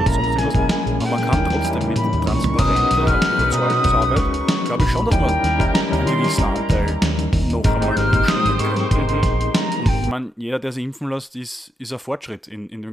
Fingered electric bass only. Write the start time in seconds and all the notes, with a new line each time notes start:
0.06 A#1
0.55 B1
0.86 A#1
1.01 A#2
1.33 D#2
1.65 E2
2.13 D#2
2.28 B1
2.44 C#2
2.59 B1
2.91 B1
3.39 B1
3.53 B2
3.84 B1
4.16 C#2
4.80 A#1
5.11 D#2
5.43 D#2
5.92 D#2
6.06 D#3
6.70 D#2
7.02 D#2
7.33 D#2
7.64 G#1
7.96 G#1
8.45 G#1
8.59 G#2
8.91 G#1
9.23 A#1
9.86 G#1